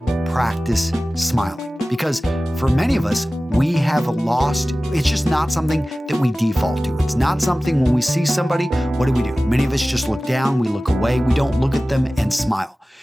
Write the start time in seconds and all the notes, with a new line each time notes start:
0.07 E2 E3 B3 G4 D5, kick, closed hi-hat
0.29 closed hi-hat
0.50 G4, closed hi-hat
0.72 E2 E4, kick, closed hi-hat
0.93 G4, snare, closed hi-hat
1.15 B3, closed hi-hat
1.37 D4, closed hi-hat
1.59 D4, closed hi-hat
1.80 F#4, snare, closed hi-hat
2.02 E4, closed hi-hat
2.24 E2 E3 B3 G4 D5, kick, closed hi-hat
2.46 closed hi-hat
2.67 E2 G4, kick, closed hi-hat
2.89 E2 E4, kick, closed hi-hat
3.11 G4, snare, closed hi-hat
3.32 B3, closed hi-hat
3.52 E3 D4, kick, closed hi-hat
3.74 E3 D4, closed hi-hat
3.96 F#4 B4, snare, closed hi-hat
4.18 E4, closed hi-hat
4.39 D2 G3 B3 F#4, kick, closed hi-hat
4.62 snare, closed hi-hat
4.83 F#4, snare, closed hi-hat
5.05 D2 D4, kick, snare, closed hi-hat
5.26 F#4, snare, closed hi-hat
5.48 B3, closed hi-hat
5.69 D4, snare, closed hi-hat
5.91 D4, closed hi-hat
6.13 F#4, snare, closed hi-hat
6.34 E4, closed hi-hat
6.54 D2 G3 B3 A4, kick, closed hi-hat
6.78 closed hi-hat
6.99 D2 F#4, kick, closed hi-hat
7.20 D2 D4, kick, closed hi-hat
7.43 F#4, snare, closed hi-hat
7.65 B3, snare, closed hi-hat
7.85 D3 D4, kick, closed hi-hat
8.06 D3 D4 D5, closed hi-hat
8.29 F#4 F#5, snare, closed hi-hat
8.50 E4 A5, snare, closed hi-hat
8.70 C2 C3 B3 D4 E4, kick, closed hi-hat
8.94 snare, closed hi-hat
9.15 G4, closed hi-hat
9.36 C2 E4, kick, closed hi-hat
9.59 G4, snare, closed hi-hat
9.81 C4, snare, closed hi-hat
10.03 D4, closed hi-hat
10.23 D4, snare, closed hi-hat
10.45 F#4, snare, closed hi-hat
10.66 E4, closed hi-hat
10.87 C2 C3 B3 D4 E4, kick, closed hi-hat
11.09 closed hi-hat
11.30 C2 G4, kick, closed hi-hat
11.52 C2 E4, kick, closed hi-hat
11.73 G4, snare, closed hi-hat
11.95 C4, closed hi-hat
12.17 C3 D4, kick, closed hi-hat
12.39 B1 D4, closed hi-hat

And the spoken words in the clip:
practice smiling because for many of us, we have lost, it's just not something that we default to. It's not something when we see somebody, what do we do? Many of us just look down, we look away, we don't look at them and smile.